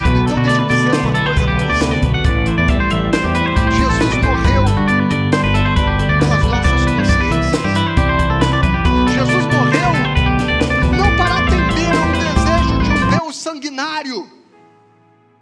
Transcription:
<<
  \new Staff \with { instrumentName = "Clean electric guitar" } { \time 5/4 \key g \major \tempo 4 = 136 b'8 a'16 fis'16 d''16 b'16 d''8 c''16 b'16 a'16 c''16 b'16 g'8 d''16 b'16 d''16 b'16 fis''16 | d''8 c''16 d''16 e''16 c''16 e''8 c''16 g'16 b'16 c''16 g'16 c''8 a'16 b'16 d''16 c''16 g'16 | b'8 a'16 fis'16 d''16 b'16 d''8 c''16 b'16 a'16 c''16 b'16 g'8 d''16 b'16 d''16 b'16 fis''16 | d''8 b'16 c''16 d''16 b'16 e''8 c''16 g'16 b'16 c''16 g'16 c''8 a'16 b'16 d''16 b'16 g'16 |
b'8 a'16 fis'16 d''16 b'16 d''8 c''16 b'16 a'16 c''16 b'16 g'8 d''16 b'16 d''16 b'16 fis''16 | d''8 c''16 d''16 e''16 c''16 e''8 c''16 g'16 b'16 c''16 g'16 c''8 a'16 b'16 d''16 c''16 g'16 | }
  \new Staff \with { instrumentName = "Clean electric guitar" } { \clef bass \time 5/4 \key g \major << { r4 a4 b8 e'16 g'16 b2 | r4 g4 c'8 e'8 c'2 | r4 b4 d'8 e'16 fis'16 d'2 | <e b d' e'>4 b4 b16 d'16 e'8 d'2 |
r4 a4 b8 g'8 b2 | r4 g4 c'8 e'8 c'2 | } \\ { b,8 d4 d2 d8 c8 b,8 | a,8 e4 e2 e8 b,8 a,8 | g,8 d4 d2 d8 g,8 d8 | c8 e4 e2 e8 c8 e8 |
b,8 d4 d2 d8 c8 b,8 | a,8 e4 e2 e8 g,8 fis,8 | } >> }
  \new Staff \with { instrumentName = "Fingered electric bass" } { \clef bass \time 5/4 \key g \major b,,8. b,8. b,8 r16 b,,8 r16 b,,8. d,8. b,,16 r16 | a,,8. e,8 r16 a,,8 r16 e,8 r16 a,8. a,,8. a,,16 r16 | g,,8. g,8. g,8 r16 g,,8 r16 g,,8. d,8. b,,16 r16 | c,8. g,8 r16 c,8 r16 g,8 r16 c8. c,8. fis,16 r16 |
b,,8. b,8. b,8 r16 b,,8 r16 b,,8. d,8. e,16 r16 | a,,8. e,8 r16 a,,8 r16 e,8 r16 a,8. a,,8. a,,16 r16 | }
  \new DrumStaff \with { instrumentName = "Drums" } \drummode { \time 5/4 <hh bd>8 hh8 <hh sn>8 hh8 <hh sn>8 hh8 <hh bd>8 hh8 <hh sn>8 <hh bd>8 | <hh bd>8 hh8 <hh bd>8 hh8 <hh sn>8 hh8 <hh bd>8 <hh bd>8 <hh sn>8 <hh bd>8 | <hh bd>8 <hh sn>8 hh8 hh8 <hh sn>8 hh8 <hh bd>8 hh8 <hh sn>8 <hh bd>8 | <hh bd>8 hh8 <hh bd sn>8 hh8 <hh sn>8 hh8 <hh bd>8 <hh bd>8 <hh sn>8 <hh bd>8 |
<hh bd>8 hh8 <hh sn>8 hh8 <hh sn>8 hh8 <hh bd>8 <hh sn>8 <hh sn>8 <hh bd sn>8 | <hh bd>8 hh8 <hh bd>8 hh8 <hh sn>8 hh8 <hh bd sn>8 <hh bd>8 \tuplet 3/2 { bd8 sn8 tomfh8 } | }
>>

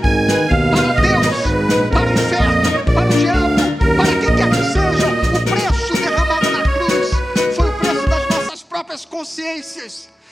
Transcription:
<<
  \new Staff \with { instrumentName = "Accordion" } { \time 2/4 \key ees \minor \tempo 4 = 127 aes''4 f''4 | ees''8. des''16 ces''4 | bes'4 ees''8. des''16 | d''4 f''8. r16 |
bes'4 ees''8 f''8 | ees''4. r8 | \key fis \major ais'8. dis''4~ dis''16 | cis''4 b'8. r16 |
gis'8. cis''16 cis''4 | }
  \new Staff \with { instrumentName = "Steel-string acoustic guitar" } { \time 2/4 \key ees \minor r8 <ees' aes' ces''>8 r8 <ees' aes' ces''>8 | r8 <ees' aes' ces''>8 r8 <ees' aes' ces''>8 | r8 <ees' f' bes'>8 r8 <ees' f' bes'>8 | r8 <d' f' bes'>8 r8 <d' f' bes'>8 |
r8 <ees' ges' bes'>8 r8 <ees' ges' bes'>8 | r8 <ees' ges' bes'>8 r8 <ees' ges' bes'>8 | \key fis \major r8 <cis' fis' ais'>8 r8 <cis' fis' ais'>8 | r8 <dis' fis' b'>8 r8 <dis' fis' b'>8 |
r8 <cis' eis' gis'>8 r8 <cis' eis' gis'>8 | }
  \new Staff \with { instrumentName = "Euphonium" } { \clef bass \time 2/4 \key ees \minor ees4 ces4 | ces8. bes,16 aes,4 | f,4 bes,8. bes,16 | bes,4 d8. r16 |
ges,4 bes,8 des8 | bes,4. r8 | \key fis \major r2 | r2 |
r2 | }
  \new Staff \with { instrumentName = "Tuba" } { \clef bass \time 2/4 \key ees \minor aes,,4 ees,4 | aes,,4 aes,,8 bes,,8 | bes,,4 f,4 | bes,,4 d,4 |
ees,4 bes,,4 | ees,4 bes,,4 | \key fis \major r2 | r2 |
r2 | }
  \new DrumStaff \with { instrumentName = "Drums" } \drummode { \time 2/4 bd8 sn8 bd8 sn8 | bd8 sn8 bd8 sn8 | bd8 sn8 bd8 sn8 | bd8 sn8 bd8 sn8 |
bd8 sn8 bd8 sn8 | bd8 sn8 <bd sn>16 sn16 sn16 sn16 | bd8 sn8 bd8 sn8 | bd8 sn8 bd8 sn8 |
bd8 sn8 bd8 sn8 | }
>>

